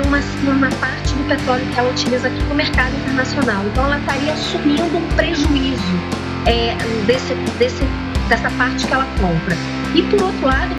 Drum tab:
CC |x-x-x-x-x-x-x-x-|x-x-x-x-x-x-x-x-|x-x-x-x-x-x-x-x-|x-x-x-x-x-x-x-x-|
SD |----o-------o---|----o----o--o---|----o-------o---|----o-------o---|
BD |o-----o-------o-|o-----o-------o-|o-----o-------o-|o-----o-------o-|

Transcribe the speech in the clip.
uma, uma parte do petróleo que ela utiliza aqui no mercado internacional. Então, ela estaria assumindo um prejuízo é, desse, desse, dessa parte que ela compra. E, por outro lado,